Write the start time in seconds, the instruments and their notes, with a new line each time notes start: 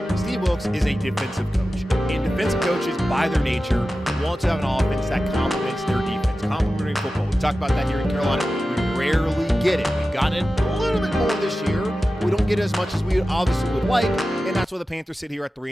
Already playing: electric grand piano D#3 G#3 C4 G4, tenor saxophone D#4
0.09 fm bass G#1, closed hi-hat, high conga
0.28 closed hi-hat, high conga
0.46 kick, closed hi-hat, high conga
0.64 fm bass G#2, closed hi-hat
0.81 fm bass G#2, kick, closed hi-hat, high conga
1.01 closed hi-hat, high conga
1.18 clap, closed hi-hat, high conga
1.37 fm bass G#1, closed hi-hat
1.54 kick, closed hi-hat, high conga
1.73 closed hi-hat, high conga
1.90 fm bass A#1, electric grand piano D3 A#3 C4 G4, tenor saxophone C4, kick, closed hi-hat, high conga
2.09 closed hi-hat
2.26 tenor saxophone D4, high conga
2.44 fm bass G1, electric grand piano D3 A#3 C4 G4, closed hi-hat, high conga
2.62 tenor saxophone F4, clap, closed hi-hat, high conga
2.81 closed hi-hat
2.99 fm bass A#1, tenor saxophone F4, closed hi-hat, high conga
3.18 tenor saxophone G4, closed hi-hat, high conga
3.35 fm bass D2, tenor saxophone C4, kick, closed hi-hat, high conga
3.53 closed hi-hat
3.71 fm bass A#2, kick, closed hi-hat, high conga
3.90 fm bass D2, clap, closed hi-hat, high conga
4.07 fm bass D2, clap, closed hi-hat, high conga
4.26 closed hi-hat
4.43 fm bass G#1, tenor saxophone D4, kick, closed hi-hat, high conga
4.62 fm bass G#1, closed hi-hat, high conga
4.79 fm bass G#1, electric grand piano D#3 G#3 C4 G4, tenor saxophone D#4, kick, closed hi-hat, high conga
4.98 closed hi-hat
5.15 high conga
5.33 fm bass D#1, electric grand piano D#3 G#3 C4 G4, tenor saxophone F4, closed hi-hat, high conga
5.51 tenor saxophone G4, clap, closed hi-hat, high conga
5.70 closed hi-hat
5.88 fm bass G#1, closed hi-hat, high conga
6.06 closed hi-hat, high conga
6.24 kick, closed hi-hat, high conga
6.43 fm bass G#2, closed hi-hat
6.60 fm bass G#2, kick, closed hi-hat, high conga
6.79 closed hi-hat, high conga
6.96 clap, closed hi-hat, high conga
7.15 fm bass G#1, closed hi-hat
7.32 fm bass C2, kick, closed hi-hat, high conga
7.51 fm bass D#2, closed hi-hat, high conga
7.68 fm bass A#1, electric grand piano D3 A#3 C4 G4, tenor saxophone C4, kick, closed hi-hat, high conga
7.87 closed hi-hat
8.04 tenor saxophone D4, high conga
8.22 fm bass G1, electric grand piano D3 A#3 C4 G4, closed hi-hat, high conga
8.41 tenor saxophone F4, clap, closed hi-hat, high conga
8.60 closed hi-hat
8.77 fm bass A#1, tenor saxophone F4, closed hi-hat, high conga
8.96 closed hi-hat, high conga
9.13 fm bass D2, tenor saxophone D4, kick, closed hi-hat, high conga
9.32 closed hi-hat
9.49 fm bass A#2, tenor saxophone D4, kick, closed hi-hat, high conga
9.68 fm bass D2, clap, closed hi-hat, high conga
9.85 fm bass D2, clap, closed hi-hat, high conga
10.04 closed hi-hat
10.21 fm bass G#1, tenor saxophone C4, kick, closed hi-hat, high conga
10.40 fm bass G#1, closed hi-hat, high conga
10.57 fm bass G#1, electric grand piano D#3 G#3 C4 G4, tenor saxophone D#4, kick, closed hi-hat, high conga
10.76 closed hi-hat
10.94 high conga
11.11 fm bass D#1, electric grand piano D#3 G#3 C4 G4, closed hi-hat, high conga
11.30 clap, closed hi-hat, high conga
11.49 closed hi-hat
11.66 fm bass G#1, closed hi-hat, high conga
11.85 closed hi-hat, high conga
12.02 kick, closed hi-hat, high conga
12.21 fm bass G#2, closed hi-hat
12.38 fm bass G#2, kick, closed hi-hat, high conga
12.57 closed hi-hat, high conga
12.75 clap, closed hi-hat, high conga
12.93 fm bass G#1, closed hi-hat
13.10 kick, closed hi-hat, high conga
13.29 closed hi-hat, high conga
13.46 fm bass A#1, electric grand piano D3 A#3 C4 G4, tenor saxophone C4, kick, closed hi-hat, high conga
13.66 closed hi-hat
13.83 tenor saxophone D4, high conga
14.00 fm bass G1, electric grand piano D3 A#3 C4 G4, closed hi-hat, high conga
14.19 tenor saxophone F4, clap, closed hi-hat, high conga
14.38 closed hi-hat
14.55 fm bass A#1, tenor saxophone F4, closed hi-hat, high conga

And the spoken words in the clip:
Steve Wilks is a defensive coach, and defensive coaches, by their nature, want to have an offense that complements their defense, complementary football. We talked about that here in Carolina. We rarely get it. We've gotten it a little bit more this year, but we don't get it as much as we obviously would like, and that's why the Panthers sit here at three